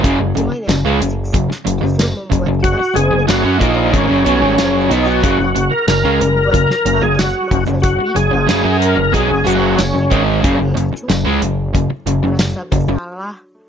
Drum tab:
HH |x-x-x-x-x-x-x-x-|x-x-x-x-x-x-x-x-|x-x-x-x-x-x-x-x-|x-x-x-x-x-x-x-x-|
TB |----x-------x---|----x-------x---|----x-------x---|----x-------x---|
SD |----o----o--o---|----o-------o---|----o----o--o---|----o-------o---|
BD |o-------o-----o-|o-----o-o-------|o-------o-----o-|o-------o-----o-|

HH |x-x-x-x-x-x-x-x-|
TB |----x-------x---|
SD |----o-------o---|
BD |o-------o-----o-|